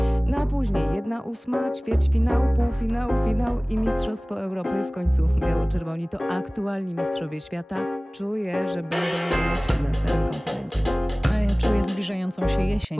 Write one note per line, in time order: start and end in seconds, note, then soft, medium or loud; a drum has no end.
0.00 0.32 A#1 medium
0.00 0.14 C#4 medium
0.00 0.14 G4 medium
0.00 0.14 A#4 medium
0.00 0.14 C#5 medium
0.37 0.92 G1 medium
0.37 high bongo medium
0.74 0.91 C#4 medium
0.74 0.92 G4 medium
0.74 0.92 A#4 medium
0.74 0.92 C#5 loud
0.74 high bongo medium
1.52 1.70 C#4 medium
1.52 1.70 G4 medium
1.52 1.70 A#4 medium
1.52 1.70 C#5 medium
1.52 high bongo soft
1.91 2.26 C#2 medium
1.91 high bongo medium
2.30 2.66 C2 medium
2.30 2.47 C#4 medium
2.30 2.48 G4 medium
2.30 2.48 A#4 medium
2.30 2.48 C#5 medium
2.30 high bongo medium
2.30 low bongo medium
2.70 3.04 F1 loud
3.08 3.43 G#1 medium
3.08 3.26 C4 medium
3.08 3.26 F4 medium
3.08 3.26 G#4 medium
3.08 3.26 C5 medium
3.47 4.04 F1 loud
3.47 high bongo medium
3.86 4.03 C4 medium
3.86 4.03 F4 medium
3.86 4.03 G#4 medium
3.86 4.04 C5 loud
4.64 4.81 C4 medium
4.64 4.82 F4 medium
4.64 4.82 G#4 medium
4.64 4.82 C5 medium
5.05 5.38 C2 medium
5.28 5.34 G#4 soft
5.28 5.33 C5 soft
5.41 5.77 G#1 medium
5.41 5.59 C4 medium
5.41 5.59 F4 medium
5.41 5.59 G#4 medium
5.41 5.59 C5 loud
6.20 6.37 C#4 medium
6.20 6.37 G4 medium
6.20 6.37 A#4 medium
6.20 6.37 C#5 loud
6.97 7.15 C#4 medium
6.97 7.15 G4 medium
6.97 7.15 A#4 medium
6.97 7.15 C#5 medium
7.75 7.92 C#4 medium
7.75 7.93 G4 medium
7.75 7.93 A#4 medium
7.75 7.93 C#5 medium
8.53 8.70 C#4 medium
8.53 8.70 G4 medium
8.53 8.70 A#4 medium
8.53 8.71 C#5 medium
8.92 crash loud
9.16 closed hi-hat soft
9.30 9.66 F1 loud
9.30 9.48 C4 medium
9.30 9.48 F4 medium
9.30 9.53 F4 medium
9.30 9.48 G#4 medium
9.30 9.54 G#4 medium
9.30 9.48 C5 loud
9.30 9.54 C5 medium
9.30 closed hi-hat medium
9.55 closed hi-hat medium
9.69 10.26 G#1 loud
9.69 kick loud
9.69 cross-stick loud
9.69 closed hi-hat loud
9.94 closed hi-hat medium
10.08 10.26 C4 medium
10.08 10.26 F4 medium
10.08 10.26 G#4 medium
10.08 10.26 C5 loud
10.08 closed hi-hat medium
10.33 closed hi-hat medium
10.47 closed hi-hat medium
10.72 10.86 G#1 medium
10.72 closed hi-hat medium
10.85 11.22 F1 loud
10.85 11.03 C4 medium
10.85 11.03 F4 medium
10.85 11.04 G#4 medium
10.85 11.04 C5 loud
10.85 closed hi-hat medium
11.10 closed hi-hat medium
11.23 11.81 A#1 loud
11.23 kick loud
11.23 cross-stick loud
11.23 closed hi-hat medium
11.49 closed hi-hat soft
11.63 11.81 C4 medium
11.63 11.81 F4 medium
11.63 11.81 G#4 medium
11.63 11.82 C5 loud
11.63 closed hi-hat medium
11.88 closed hi-hat medium
12.41 12.77 G1 loud
12.41 12.58 C#4 medium
12.41 12.59 G4 medium
12.41 12.59 A#4 medium
12.41 12.59 C#5 loud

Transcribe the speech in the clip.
No a później jedna ósma, ćwierćfinał, półfinał, finał i Mistrzostwo Europy. W końcu biało-czerwoni to aktualni mistrzowie świata. Czuję, że będą najlepsi na starym kontynencie. A ja czuję zbliżającą się jesień.